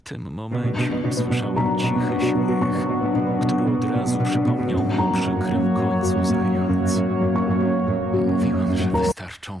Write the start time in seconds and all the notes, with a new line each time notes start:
0.51 B2 F#3 B3 D4 F#4
0.64 B2 D4
0.78 B2 D4
0.90 B2 B3
1.04 B2 D4
1.17 B2 B4
1.30 B2 B3
1.56 B2 B3 A#5
1.83 B2 B4
1.95 B2 B3
2.09 B2 D4
2.22 B2 F#4
2.35 B2 B3
2.48 B2 F#4
2.61 B2 B3 C#5 C#6
2.75 B2 D4
2.88 B2 D4
3.01 B2 B3
3.14 B2 D4
3.27 B2 B4
3.40 B2 B3
3.66 B2 B3
3.93 B2 B4
4.06 B2 B3
4.20 B2 D4
4.32 B2 F#4
4.45 B2 B3
4.58 B2 F#4
4.71 F#2 F#3 A#3 F#4 C#5
4.84 F#2 A#3
4.98 F#2 A#3 A#5
5.11 F#2 F#3
5.24 F#2 A#3
5.37 F#2 F#4
5.50 F#2 F#3
5.76 F#2 F#3
6.02 F#2 F#4
6.16 F#2 F#3
6.29 F#2 A#3
6.42 F#2 C#4
6.55 F#2 F#3
6.68 F#2 C#4
6.81 F#2 F#3
6.95 F#2 A#3
7.08 F#2 A#3
7.21 F#2 F#3
7.34 F#2 A#3 C#6
7.47 F#2 F#4
7.61 F#2 F#3
7.87 F#2 F#3
8.14 F#2 F#4
8.27 F#2 F#3
8.40 F#2 A#3
8.53 F#2 C#4
8.67 F#2 F#3
8.80 F#2 C#4
8.93 D#2 D#3 F#3 A#3 F#4 A#4 D#5 A#5
9.06 D#2 F#3